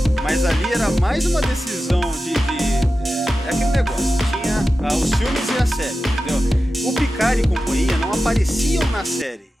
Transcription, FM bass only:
X:1
M:4/4
L:1/16
Q:"Swing 16ths" 1/4=130
K:Fm
V:1 name="FM bass" clef=bass
F,,,2 A,,,2 z2 F,,, F,,,2 F,,,4 z3 | F,,,2 z4 F,,,2 A,,,2 z4 F,,,2 | F,,,2 A,,,2 z2 F,,, E,,,2 F,,, A,,, F,,,3 z2 | F,,,2 z4 F,,,2 A,,,2 z4 F,,,2 |
F,,,2 A,,,2 z2 F,,, F,,,2 F,,,4 z3 |]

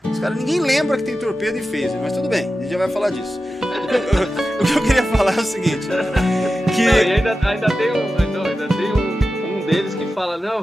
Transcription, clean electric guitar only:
X:1
M:4/4
L:1/8
Q:"Swing 16ths" 1/4=118
K:D
V:1 name="Clean electric guitar"
z8 | z6 B d- | d c B A A4 | F2 F4 B d- |
d c B A A4 |]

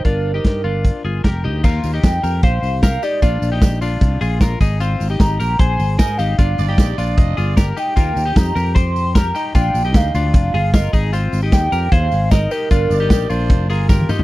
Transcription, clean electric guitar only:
X:1
M:4/4
L:1/16
Q:1/4=152
K:Eb
V:1 name="Clean electric guitar"
[DF]3 [EG]3 [DF]4 [FA]2 [GB]2 [EG]2 | [B,F]3 [EG]3 [GB]2 [Gc]4 [GB]2 [EG]2 | [DF]3 [EG]3 [DF]4 [FA]2 [FB]2 [EA]2 | [CF]3 [EG]3 [GB]2 [Ac]4 [EB]2 [EG]2 |
[DF]3 [EG]3 [DF]4 [FA]2 [GB]2 [EG]2 | [B,F]3 [EG]3 [GB]2 [Gc]4 [GB]2 [EG]2 | [DF]3 [EG]3 [DF]4 [FA]2 [FB]2 [EA]2 | [CF]3 [EG]3 [GB]2 [Ac]4 [EB]2 [EG]2 |
[DF]3 [EG]3 [DF]4 [FA]2 [GB]2 [EG]2 |]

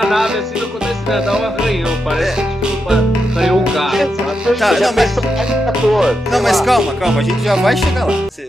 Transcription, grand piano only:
X:1
M:4/4
L:1/8
Q:1/4=115
K:Em
V:1 name="Grand piano"
[G,Gg] [B,Bd]2 [G,Gg] [Cce] [Cce]2 [B,Bd]- | [B,Bd] [G,Gg]2 [A,AB]2 [F,Ff]2 [G,Gg] | [G,Gg] [B,Bd]2 [G,Gg] [Cce] [Cce]2 [B,Bd]- | [B,Bd] [G,Gg]2 [A,AB]2 [F,Ff]2 [G,Gg] |]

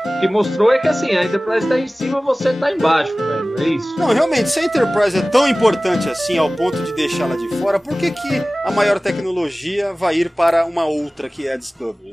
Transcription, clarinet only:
X:1
M:4/4
L:1/8
Q:"Swing" 1/4=153
K:Dm
V:1 name="Clarinet"
f A c e f d A F | E z4 z B ^G | A G F E2 c d e | f A d f e3 d |
c B A F4- F | z f d e f z3 |]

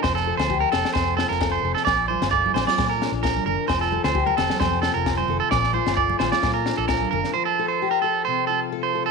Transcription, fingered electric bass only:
X:1
M:4/4
L:1/16
Q:"Swing 16ths" 1/4=131
K:Bb
V:1 name="Fingered electric bass" clef=bass
F,,,3 D,,3 F,,, z F,,3 F,,,3 F,,, z | B,,,3 G,,,3 B,,, z B,,3 B,,,3 _G,,, z | F,,,3 D,,3 F,,, z F,,3 F,,,3 F,,, z | B,,,3 G,,,3 B,,, z B,,3 B,,,3 _G,,, z |
z16 |]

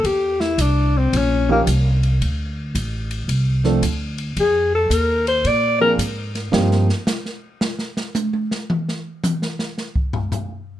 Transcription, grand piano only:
X:1
M:4/4
L:1/8
Q:"Swing" 1/4=111
K:Eblyd
V:1 name="Grand piano"
z4 z [F,B,_DEG] z2 | z4 z [F,A,CDA] z2 | z4 z [F,B,CD_A] z2 | [F,B,CEG] z6 z |
z8 |]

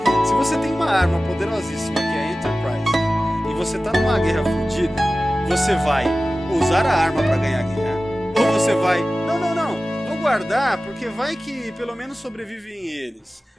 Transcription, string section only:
X:1
M:4/4
L:1/8
Q:1/4=55
K:A
V:1 name="String section"
[A,CE]8 | [F,EA]8 | [A,Ec]8 |]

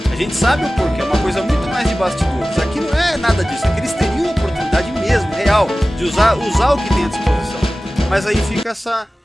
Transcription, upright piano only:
X:1
M:4/4
L:1/8
Q:"Swing" 1/4=166
K:Emix
V:1 name="Upright piano"
z3 [f=g] e d [fg] e | d [f=g] e d g e d A | z3 [f=g] e e [fg] e | e [f=g] e e g e e [CA] |
z2 [^ab] g [ab] g b g | [Bg]6 z2 |]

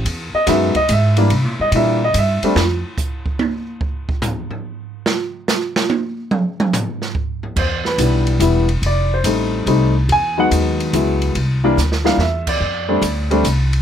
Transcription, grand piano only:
X:1
M:3/4
L:1/16
Q:"Swing" 1/4=144
K:Ephr
V:1 name="Grand piano"
z2 ^d2 e2 d2 e4- | e2 _e2 [e=e]2 _e2 =e3 z | z12 | z12 |
z12 | z12 | c2 B2 z8 | d2 c2 z8 |
^g2 ^f2 z8 | z6 f2 e2 d2- | d8 z4 |]
V:2 name="Grand piano"
z4 [^F,^G,B,^D]2 z4 [E,=G,_B,=D]2 | z4 [E,G,_B,D]2 z4 [G,A,CD]2 | z12 | z12 |
z12 | z12 | z4 [E,G,B,D]4 [E,G,B,E]2 z2 | z4 [G,A,C_E]4 [G,A,CE]2 z2 |
z2 [^F,^G,B,^D]6 [F,G,B,E]4 | z2 [E,G,_B,D]2 z2 [E,G,B,D]2 z4 | z2 [G,A,CD]2 z2 [G,A,CD]2 z4 |]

